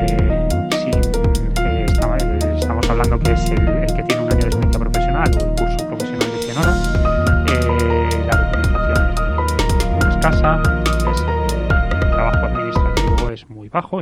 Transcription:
Already playing: D#3 F#3 G#3 B3 F4 F5
0.08 F1, closed hi-hat
0.19 D#1, kick
0.30 D#4 D#5
0.50 F#2 F4 F5, closed hi-hat
0.72 D#4 D#5, snare
0.93 D#1 B3 B4, kick, closed hi-hat
1.03 closed hi-hat
1.14 A#3 A#4, closed hi-hat
1.24 D#1, kick
1.35 closed hi-hat
1.56 F4 F5, closed hi-hat
1.67 D#2
1.77 D#1
1.88 D#1, kick, closed hi-hat
1.95 D#5, closed hi-hat
1.99 D#4, closed hi-hat
2.20 F4 F5, closed hi-hat
2.30 D#2
2.41 D#4 D#5, closed hi-hat
2.62 B3 B4, closed hi-hat
2.83 D#1 A#3 A#4, snare
3.04 D#1, kick, closed hi-hat
3.21 D#1 D#3 F3, kick, closed hi-hat
3.25 A#3 F4 F5
3.30 F4
3.46 closed hi-hat
3.57 D#1, kick
3.67 D#4 D#5
3.78 D1
3.89 D#1 F4 F5, closed hi-hat
4.10 D#4 D#5, snare
4.31 D#1 B3 B4, kick, closed hi-hat
4.41 closed hi-hat
4.52 A#2 A#3 A#4, closed hi-hat
4.62 D#1, kick
4.73 closed hi-hat
4.94 F4 F5, closed hi-hat
5.05 F1
5.15 D#1
5.26 D#1, kick, closed hi-hat
5.33 D#5, closed hi-hat
5.37 D#4, closed hi-hat
5.57 F4 F5, closed hi-hat
5.79 D#4 D#5, closed hi-hat, reverse cymbal
6.00 B3 B4, closed hi-hat
6.21 A#3 A#4, snare
6.42 closed hi-hat
6.58 D#3 F#3
6.63 D#1 F#3 A#3 F4 A#4 D#5 F5 F6, kick, closed hi-hat, crash
6.84 F1 D#5, closed hi-hat
6.95 D#1, kick
7.05 D#5 D#6
7.16 F#2
7.27 D#2 F5 F6, kick, closed hi-hat
7.48 D#5 D#6, snare, closed hi-hat
7.55 closed hi-hat
7.62 closed hi-hat
7.69 B4 B5
7.79 closed hi-hat
7.90 A#4 A#5
8.11 D5, closed hi-hat
8.32 D#1 F5 F6, kick, closed hi-hat
8.53 D#2 D#5, cross-stick
8.64 D#1, kick, closed hi-hat
8.75 D#5 D#6
8.85 D#2
8.96 D#1 F5 F6, kick, closed hi-hat
9.17 D#5 D#6, closed hi-hat
9.27 D#2
9.38 B4 B5
9.48 closed hi-hat
9.59 D#1 A#4 A#5, snare
9.69 D#1, kick, closed hi-hat
9.80 F5, snare, closed hi-hat
9.91 F#2
9.97 D#3 F#3
10.01 D#1 A#3 D#5 F5 F6, kick, closed hi-hat
10.05 F4
10.22 D#5, closed hi-hat
10.33 D#1, kick
10.44 D#5 D#6
10.54 D1
10.64 A#1 F5 F6, kick, closed hi-hat
10.86 D#5 D#6, snare, closed hi-hat
10.93 closed hi-hat
11.00 closed hi-hat
11.07 B4 B5
11.17 D#2, closed hi-hat
11.28 A#4 A#5
11.44 A#1
11.49 D5, closed hi-hat
11.70 D#1 F5 F6, kick
11.91 F#2 D#5, cross-stick
12.02 D#1, kick, cross-stick
12.12 D#5 D#6
12.33 A#1 F5 F6, kick
12.55 D#5 D#6
12.75 D#1 B4 B5, kick
12.97 F#1 A#4 A#5, snare
13.07 D#1, kick
13.18 snare

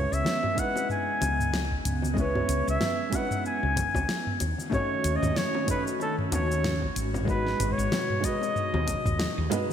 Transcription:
Already playing: G#3 B3 C#4 E4 B4 C#5
0.12 C#2 E5, shaker
0.25 snare, high conga, shaker
0.43 mid tom, high bongo
0.54 G#3 C#4 D#4, kick, closed hi-hat
0.59 E4 B4 F#5, shaker
0.76 high bongo, shaker
0.90 G#5, mid tom, shaker
1.21 C#2, closed hi-hat, high bongo, high conga, low conga, shaker
1.40 mid tom, shaker
1.53 snare, high bongo, shaker
1.71 kick
1.85 C#2, closed hi-hat, mid tom, shaker
2.02 high bongo, high conga, shaker
2.13 G#3 C#4 D#5, kick
2.17 B3 E4 B4 C#5, shaker
2.35 mid tom, high bongo
2.48 C#2, closed hi-hat, shaker
2.67 C#2 E5, shaker
2.80 snare, mid tom, high bongo, high conga, shaker
3.10 G#3 C#4 D#4, kick, closed hi-hat, high bongo, shaker
3.14 E4 B4 F#5
3.31 mid tom, shaker
3.46 G#5, shaker
3.63 C#2, high bongo
3.76 kick, closed hi-hat, mid tom, high conga, low conga, shaker
3.94 C#2, kick, high bongo, shaker
4.09 snare, shaker
4.27 mid tom
4.40 D#2 D#3 C#4 F#4, closed hi-hat, high bongo, shaker
4.58 high conga, shaker
4.70 A3 C#4 D#4 C#5, kick, mid tom, high bongo, shaker
4.74 F#4 C#5
5.04 D#2, closed hi-hat, shaker
5.16 D#5
5.22 D#2, mid tom, high bongo, shaker
5.36 C#5, snare, high conga, shaker
5.55 high bongo
5.66 A3 C#4 D#4, kick, closed hi-hat, mid tom, shaker
5.70 F#4 B4 C#5
5.87 shaker
6.00 A4, high bongo, shaker
6.19 mid tom
6.32 D#2 C#5, closed hi-hat, high bongo, high conga, low conga, shaker
6.52 shaker
6.64 snare, mid tom, shaker
6.82 kick, high bongo
6.96 G#1, closed hi-hat, shaker
7.14 mid tom, high bongo, high conga, shaker
7.25 B2 G#3 B3 D#4, kick, shaker
7.30 F#4 B4
7.47 snare
7.60 G#1, closed hi-hat, mid tom, high bongo, shaker
7.72 C#5
7.78 G#1, shaker
7.92 snare, high bongo, high conga, shaker
8.10 mid tom
8.20 G#3 B3 D#4, kick, closed hi-hat
8.24 F#4 B4 D#5, shaker
8.42 high bongo, shaker
8.56 mid tom, shaker
8.74 D#2, high bongo
8.87 kick, closed hi-hat, high conga, low conga, shaker
9.06 D#2, kick, mid tom, shaker
9.19 snare, high bongo, shaker
9.38 D#2
9.50 G#3 B3 D#4 F#4 B4, closed hi-hat, mid tom, high bongo, shaker

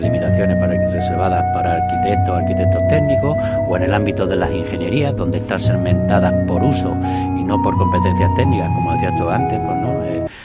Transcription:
0.03 B1 D#5
0.27 F#2
0.50 B3
0.74 D#4
0.98 A#4 F#5
1.21 D#4
1.43 A#4
1.68 D#4
1.92 B3
2.15 F#2
2.39 B3 E5
2.64 F#2
2.86 C#2
3.10 G#2
3.34 B3
3.57 D#4
3.79 G#4 C#5
4.04 D#4
4.27 G#4 B4
4.49 D#4
4.72 B3
4.94 G#2
5.18 B3
5.41 G#2
5.63 B1 D#5
5.86 F#2
6.09 B3
6.33 C#4
6.57 A#4 F#5
6.80 C#4
7.03 A#4 G#5
7.26 C#4
7.48 B3 A#5
7.72 F#2 B5
7.96 B3 A#5
8.19 F#2
8.43 E2 G#5
8.66 B2
8.90 B3
9.14 E4
9.38 G#4 F#5
9.61 E4
9.85 G#4 D#5
10.09 E4

